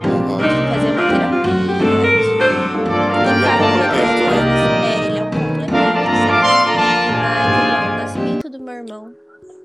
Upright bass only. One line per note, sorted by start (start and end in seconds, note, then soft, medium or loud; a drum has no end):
0.04 0.38 A#1 loud
0.39 0.73 C2 medium
0.73 1.08 D2 medium
1.09 1.30 F2 loud
1.31 muted upright bass stroke soft
1.44 1.78 F#2 loud
1.79 2.14 G2 loud
2.14 2.49 A2 medium
2.50 2.84 F#2 loud
2.85 3.20 G2 loud
3.21 3.55 G1 medium
3.56 3.90 G1 medium
3.91 4.12 D2 medium
4.14 muted upright bass stroke soft
4.27 4.61 C2 loud
4.62 4.96 A#1 loud
4.97 5.32 B1 medium
5.32 5.67 D#2 loud
5.68 6.02 F2 loud
6.03 6.37 G2 loud
6.38 6.73 A2 medium
6.74 7.08 F2 medium
7.09 7.43 A#2 loud
7.44 7.78 G#2 loud
7.79 8.13 G2 medium
8.15 8.41 F2 medium